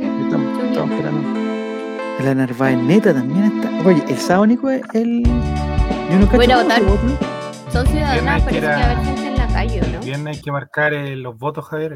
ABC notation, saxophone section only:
X:1
M:4/4
L:1/16
Q:"Swing 16ths" 1/4=92
K:Ador
V:1 name="Saxophone section"
z2 [EAc]2 z [CEA] z [CEG] [CEA]4 [EAc]2 z2 | z16 | z2 [FAd]2 z [FAc] z [DFA] [FAc]4 [FAd]2 z2 | z16 |]